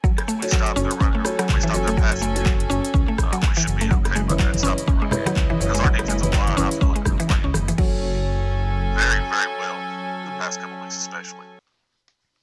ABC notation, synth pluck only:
X:1
M:4/4
L:1/16
Q:"Swing 16ths" 1/4=124
K:F#dor
V:1 name="Synth pluck" clef=bass
F, z A, z F, z C z C A, z F, z E, z A, | F, z A, z F, z C z C A, z F, z E, z A, | F, z G, z F, z C z C G, z F, z E, z G, | F, z G, z F, z C z C G, z E, z C z E, |
F,2 z12 z2 | z16 |]